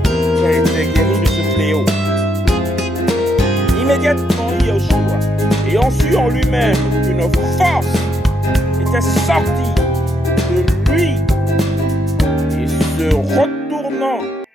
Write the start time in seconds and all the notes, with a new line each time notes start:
0.03 E2 E3 C4 E4 G4 A#4 C5, kick, shaker
0.22 shaker
0.35 snare, shaker
0.52 E4 G4, shaker
0.54 C4, shaker
0.65 C5, snare, shaker
0.83 shaker
0.95 G2 E3 C4 E4 G4, kick, shaker
1.14 shaker
1.25 C5, kick, shaker
1.43 C4 E4 G4, shaker
1.56 G2, shaker
1.74 shaker
1.86 E5, snare, shaker
2.05 C4 E4 G4, shaker
2.17 shaker
2.35 shaker
2.45 F2 F3 G#3 F4 G#4, kick, shaker
2.49 C4 F4 C5
2.65 shaker
2.78 G#4, shaker
2.95 F3 G#3 C4 F4, shaker
3.07 A#4, snare, shaker
3.26 shaker
3.38 F2 G2 C3 F3 C4 F4 G#4, kick, shaker
3.56 shaker
3.68 F2, kick, shaker
3.86 F3 G#3 C4 F4, shaker
3.99 shaker
4.17 shaker
4.29 snare, shaker
4.48 F3 G#3 C4 F4, shaker
4.60 G1, kick, shaker
4.79 shaker
4.89 G#1 G#3 C4 D#4 G#4 C5 G#5, kick, shaker
4.93 G#4
5.08 shaker
5.21 shaker
5.38 G#3 C4 D#4 G#4, shaker
5.51 snare, shaker
5.70 shaker
5.82 C2, kick, shaker
5.99 G#2 D#3 G#3 C4 D#4 G#4, kick, shaker
6.12 shaker
6.30 shaker
6.42 C2, kick, shaker
6.61 G#3 C4 D#4 G#4, shaker
6.73 snare, shaker
6.91 G#3 C4 D#4 G#4, shaker
7.03 shaker
7.21 shaker
7.33 F1 F3 G#3 C4 F4 G#4 C5, kick, shaker
7.37 G5
7.43 G#5
7.52 shaker
7.64 snare, shaker
7.82 F3 G#3 C4 G#4, shaker
7.94 snare, shaker
8.13 shaker
8.25 G1, kick, shaker
8.43 F2 C3 F3 G#3 C4 G#4, shaker
8.55 F1, kick, shaker
8.74 shaker
8.86 C6, shaker
9.03 F3 G#3 C4 G#4, shaker
9.16 G#5, snare, shaker
9.34 F3 G#3 C4 G#4, shaker
9.46 F1 F5, shaker
9.64 shaker
9.75 E1 E3 C4 E4 G4 C5 G5, kick, shaker
9.79 G4
9.95 shaker
10.07 shaker
10.25 C4 E4 G4, shaker
10.37 snare, shaker
10.56 shaker
10.68 G1, kick, shaker
10.86 E3 C4 E4 G4, kick, shaker
10.98 shaker
11.16 shaker
11.28 G1 E4 G4 C5 G5, kick, shaker
11.47 C4 E4 G4, shaker
11.59 snare, shaker
11.77 C4 E4 G4, shaker
11.89 shaker
12.07 shaker
12.18 D#2 D#3 A#3 C#4 D#4 A#4 C#5, kick, shaker
12.22 G4 G5
12.38 shaker
12.50 shaker
12.68 A#3 C#4 G4, shaker
12.80 snare, shaker
12.99 shaker
13.11 G2, kick, shaker
13.29 D#3 A#3 C#4 G4, shaker
13.90 A#3 C#4 G4
14.20 A#3 C#4 G4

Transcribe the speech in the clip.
qu'elle était guérie de ce fléau. Immédiatement, Yeshua, ayant su en lui-même qu'une force était sortie de lui et se retournant